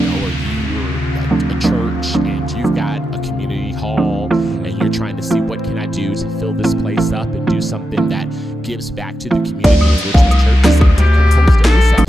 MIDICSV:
0, 0, Header, 1, 8, 480
1, 0, Start_track
1, 0, Key_signature, -1, "minor"
1, 0, Tempo, 666667
1, 1183, Time_signature, 4, 2, 24, 8
1, 8674, End_track
2, 0, Start_track
2, 0, Title_t, "Marimba"
2, 0, Program_c, 0, 12
2, 6943, Note_on_c, 0, 74, 117
2, 7039, Note_off_c, 0, 74, 0
2, 7304, Note_on_c, 0, 77, 83
2, 7495, Note_off_c, 0, 77, 0
2, 7663, Note_on_c, 0, 74, 76
2, 7855, Note_off_c, 0, 74, 0
2, 8674, End_track
3, 0, Start_track
3, 0, Title_t, "Horn section"
3, 0, Program_c, 1, 61
3, 7904, Note_on_c, 1, 67, 101
3, 8355, Note_off_c, 1, 67, 0
3, 8382, Note_on_c, 1, 69, 114
3, 8674, Note_off_c, 1, 69, 0
3, 8674, End_track
4, 0, Start_track
4, 0, Title_t, "Synth pluck"
4, 0, Program_c, 2, 84
4, 0, Note_on_c, 2, 53, 73
4, 0, Note_on_c, 2, 57, 68
4, 0, Note_on_c, 2, 60, 66
4, 0, Note_on_c, 2, 62, 84
4, 92, Note_off_c, 2, 53, 0
4, 93, Note_off_c, 2, 57, 0
4, 93, Note_off_c, 2, 60, 0
4, 95, Note_off_c, 2, 62, 0
4, 940, Note_on_c, 2, 53, 76
4, 942, Note_on_c, 2, 57, 70
4, 943, Note_on_c, 2, 60, 68
4, 945, Note_on_c, 2, 62, 85
4, 1163, Note_off_c, 2, 53, 0
4, 1163, Note_off_c, 2, 57, 0
4, 1164, Note_off_c, 2, 60, 0
4, 1165, Note_off_c, 2, 62, 0
4, 1181, Note_on_c, 2, 53, 90
4, 1181, Note_on_c, 2, 57, 81
4, 1183, Note_on_c, 2, 60, 81
4, 1184, Note_on_c, 2, 62, 96
4, 1513, Note_off_c, 2, 53, 0
4, 1513, Note_off_c, 2, 57, 0
4, 1514, Note_off_c, 2, 60, 0
4, 1515, Note_off_c, 2, 62, 0
4, 1541, Note_on_c, 2, 53, 73
4, 1543, Note_on_c, 2, 57, 67
4, 1544, Note_on_c, 2, 60, 69
4, 1546, Note_on_c, 2, 62, 82
4, 1653, Note_off_c, 2, 53, 0
4, 1654, Note_off_c, 2, 57, 0
4, 1654, Note_off_c, 2, 60, 0
4, 1655, Note_off_c, 2, 62, 0
4, 1901, Note_on_c, 2, 53, 76
4, 1902, Note_on_c, 2, 57, 69
4, 1904, Note_on_c, 2, 60, 70
4, 1905, Note_on_c, 2, 62, 83
4, 2013, Note_off_c, 2, 53, 0
4, 2013, Note_off_c, 2, 57, 0
4, 2014, Note_off_c, 2, 60, 0
4, 2014, Note_off_c, 2, 62, 0
4, 2860, Note_on_c, 2, 53, 73
4, 2862, Note_on_c, 2, 57, 65
4, 2863, Note_on_c, 2, 60, 70
4, 2865, Note_on_c, 2, 62, 83
4, 2972, Note_off_c, 2, 53, 0
4, 2973, Note_off_c, 2, 57, 0
4, 2974, Note_off_c, 2, 60, 0
4, 2974, Note_off_c, 2, 62, 0
4, 3100, Note_on_c, 2, 52, 90
4, 3101, Note_on_c, 2, 57, 82
4, 3102, Note_on_c, 2, 60, 83
4, 3104, Note_on_c, 2, 64, 100
4, 3433, Note_off_c, 2, 52, 0
4, 3433, Note_off_c, 2, 57, 0
4, 3434, Note_off_c, 2, 60, 0
4, 3435, Note_off_c, 2, 64, 0
4, 3459, Note_on_c, 2, 52, 75
4, 3461, Note_on_c, 2, 57, 65
4, 3462, Note_on_c, 2, 60, 68
4, 3464, Note_on_c, 2, 64, 81
4, 3572, Note_off_c, 2, 52, 0
4, 3573, Note_off_c, 2, 57, 0
4, 3573, Note_off_c, 2, 60, 0
4, 3574, Note_off_c, 2, 64, 0
4, 3820, Note_on_c, 2, 52, 75
4, 3822, Note_on_c, 2, 57, 67
4, 3823, Note_on_c, 2, 60, 68
4, 3824, Note_on_c, 2, 64, 80
4, 3932, Note_off_c, 2, 52, 0
4, 3933, Note_off_c, 2, 57, 0
4, 3934, Note_off_c, 2, 60, 0
4, 3934, Note_off_c, 2, 64, 0
4, 4779, Note_on_c, 2, 52, 79
4, 4781, Note_on_c, 2, 57, 68
4, 4782, Note_on_c, 2, 60, 72
4, 4784, Note_on_c, 2, 64, 82
4, 5002, Note_off_c, 2, 52, 0
4, 5003, Note_off_c, 2, 57, 0
4, 5003, Note_off_c, 2, 60, 0
4, 5004, Note_off_c, 2, 64, 0
4, 5020, Note_on_c, 2, 52, 90
4, 5022, Note_on_c, 2, 57, 84
4, 5023, Note_on_c, 2, 60, 83
4, 5025, Note_on_c, 2, 64, 99
4, 5353, Note_off_c, 2, 52, 0
4, 5354, Note_off_c, 2, 57, 0
4, 5354, Note_off_c, 2, 60, 0
4, 5355, Note_off_c, 2, 64, 0
4, 5379, Note_on_c, 2, 52, 75
4, 5380, Note_on_c, 2, 57, 68
4, 5381, Note_on_c, 2, 60, 65
4, 5383, Note_on_c, 2, 64, 79
4, 5492, Note_off_c, 2, 52, 0
4, 5492, Note_off_c, 2, 57, 0
4, 5493, Note_off_c, 2, 60, 0
4, 5494, Note_off_c, 2, 64, 0
4, 5740, Note_on_c, 2, 52, 72
4, 5741, Note_on_c, 2, 57, 70
4, 5743, Note_on_c, 2, 60, 71
4, 5744, Note_on_c, 2, 64, 84
4, 5852, Note_off_c, 2, 52, 0
4, 5853, Note_off_c, 2, 57, 0
4, 5853, Note_off_c, 2, 60, 0
4, 5854, Note_off_c, 2, 64, 0
4, 6701, Note_on_c, 2, 52, 76
4, 6703, Note_on_c, 2, 57, 71
4, 6704, Note_on_c, 2, 60, 69
4, 6705, Note_on_c, 2, 64, 84
4, 6812, Note_off_c, 2, 52, 0
4, 6813, Note_off_c, 2, 57, 0
4, 6814, Note_off_c, 2, 60, 0
4, 6814, Note_off_c, 2, 64, 0
4, 6941, Note_on_c, 2, 53, 95
4, 6942, Note_on_c, 2, 57, 86
4, 6943, Note_on_c, 2, 60, 88
4, 6945, Note_on_c, 2, 62, 104
4, 7273, Note_off_c, 2, 53, 0
4, 7274, Note_off_c, 2, 57, 0
4, 7274, Note_off_c, 2, 60, 0
4, 7275, Note_off_c, 2, 62, 0
4, 7302, Note_on_c, 2, 53, 75
4, 7303, Note_on_c, 2, 57, 73
4, 7305, Note_on_c, 2, 60, 72
4, 7306, Note_on_c, 2, 62, 84
4, 7413, Note_off_c, 2, 53, 0
4, 7413, Note_off_c, 2, 57, 0
4, 7414, Note_off_c, 2, 60, 0
4, 7415, Note_off_c, 2, 62, 0
4, 7662, Note_on_c, 2, 53, 80
4, 7663, Note_on_c, 2, 57, 73
4, 7665, Note_on_c, 2, 60, 76
4, 7667, Note_on_c, 2, 62, 87
4, 7773, Note_off_c, 2, 53, 0
4, 7774, Note_off_c, 2, 57, 0
4, 7774, Note_off_c, 2, 60, 0
4, 7775, Note_off_c, 2, 62, 0
4, 8622, Note_on_c, 2, 53, 77
4, 8623, Note_on_c, 2, 57, 71
4, 8625, Note_on_c, 2, 60, 71
4, 8626, Note_on_c, 2, 62, 87
4, 8674, Note_off_c, 2, 53, 0
4, 8674, Note_off_c, 2, 57, 0
4, 8674, Note_off_c, 2, 60, 0
4, 8674, Note_off_c, 2, 62, 0
4, 8674, End_track
5, 0, Start_track
5, 0, Title_t, "Analog synth pad"
5, 0, Program_c, 3, 89
5, 0, Note_on_c, 3, 38, 73
5, 0, Note_on_c, 3, 48, 68
5, 0, Note_on_c, 3, 65, 82
5, 3074, Note_off_c, 3, 38, 0
5, 3074, Note_off_c, 3, 65, 0
5, 3075, Note_off_c, 3, 48, 0
5, 3105, Note_on_c, 3, 45, 74
5, 3105, Note_on_c, 3, 52, 71
5, 3105, Note_on_c, 3, 60, 82
5, 5005, Note_off_c, 3, 52, 0
5, 5022, Note_on_c, 3, 50, 69
5, 6915, Note_off_c, 3, 45, 0
5, 6915, Note_off_c, 3, 60, 0
5, 6923, Note_off_c, 3, 50, 0
5, 8674, End_track
6, 0, Start_track
6, 0, Title_t, "Analog synth bass"
6, 0, Program_c, 4, 38
6, 6943, Note_on_c, 4, 38, 119
6, 7163, Note_off_c, 4, 38, 0
6, 7304, Note_on_c, 4, 36, 96
6, 7662, Note_on_c, 4, 38, 105
6, 7673, Note_off_c, 4, 36, 0
6, 7882, Note_off_c, 4, 38, 0
6, 7903, Note_on_c, 4, 38, 113
6, 8262, Note_on_c, 4, 34, 94
6, 8273, Note_off_c, 4, 38, 0
6, 8594, Note_off_c, 4, 34, 0
6, 8624, Note_on_c, 4, 33, 92
6, 8674, Note_off_c, 4, 33, 0
6, 8674, End_track
7, 0, Start_track
7, 0, Title_t, "Downlifter"
7, 0, Program_c, 5, 103
7, 0, Note_on_c, 5, 60, 78
7, 3103, Note_off_c, 5, 60, 0
7, 6944, Note_on_c, 5, 60, 91
7, 8674, Note_off_c, 5, 60, 0
7, 8674, End_track
8, 0, Start_track
8, 0, Title_t, "Drums"
8, 6943, Note_on_c, 9, 36, 117
8, 6943, Note_on_c, 9, 42, 94
8, 7015, Note_off_c, 9, 36, 0
8, 7015, Note_off_c, 9, 42, 0
8, 7063, Note_on_c, 9, 76, 83
8, 7135, Note_off_c, 9, 76, 0
8, 7184, Note_on_c, 9, 42, 42
8, 7185, Note_on_c, 9, 69, 76
8, 7256, Note_off_c, 9, 42, 0
8, 7257, Note_off_c, 9, 69, 0
8, 7304, Note_on_c, 9, 36, 99
8, 7376, Note_off_c, 9, 36, 0
8, 7423, Note_on_c, 9, 76, 81
8, 7425, Note_on_c, 9, 42, 79
8, 7495, Note_off_c, 9, 76, 0
8, 7497, Note_off_c, 9, 42, 0
8, 7662, Note_on_c, 9, 42, 59
8, 7663, Note_on_c, 9, 37, 109
8, 7663, Note_on_c, 9, 38, 126
8, 7663, Note_on_c, 9, 69, 73
8, 7734, Note_off_c, 9, 42, 0
8, 7735, Note_off_c, 9, 37, 0
8, 7735, Note_off_c, 9, 38, 0
8, 7735, Note_off_c, 9, 69, 0
8, 7784, Note_on_c, 9, 76, 71
8, 7785, Note_on_c, 9, 36, 100
8, 7856, Note_off_c, 9, 76, 0
8, 7857, Note_off_c, 9, 36, 0
8, 7905, Note_on_c, 9, 42, 92
8, 7977, Note_off_c, 9, 42, 0
8, 8143, Note_on_c, 9, 42, 60
8, 8144, Note_on_c, 9, 69, 78
8, 8215, Note_off_c, 9, 42, 0
8, 8216, Note_off_c, 9, 69, 0
8, 8262, Note_on_c, 9, 36, 105
8, 8334, Note_off_c, 9, 36, 0
8, 8385, Note_on_c, 9, 42, 73
8, 8386, Note_on_c, 9, 37, 89
8, 8386, Note_on_c, 9, 38, 110
8, 8457, Note_off_c, 9, 42, 0
8, 8458, Note_off_c, 9, 37, 0
8, 8458, Note_off_c, 9, 38, 0
8, 8624, Note_on_c, 9, 42, 53
8, 8625, Note_on_c, 9, 69, 76
8, 8625, Note_on_c, 9, 76, 72
8, 8674, Note_off_c, 9, 42, 0
8, 8674, Note_off_c, 9, 69, 0
8, 8674, Note_off_c, 9, 76, 0
8, 8674, End_track
0, 0, End_of_file